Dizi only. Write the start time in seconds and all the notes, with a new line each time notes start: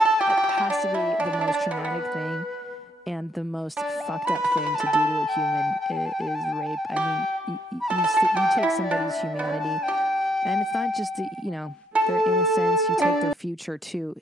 Already playing: A5
0.20 G5
0.70 D5
0.94 E5
1.21 D5
1.72 B4
1.78 A4
1.84 B4
3.77 D5
4.01 A5
4.25 B5
4.75 A5
4.87 G5 A5
5.28 G5
5.81 G5
5.92 A5
5.97 G5
6.06 A5
6.13 G5
6.21 A5
6.27 G5
6.35 A5
6.44 G5
6.53 A5
6.62 G5
6.66 A5
6.78 G5
6.86 A5
6.92 G5
7.81 B5
7.88 A5
8.35 G5
8.58 E5
8.84 D5
9.10 E5
9.34 D5
9.59 A5
9.83 G5
11.95 A5
13.00 D5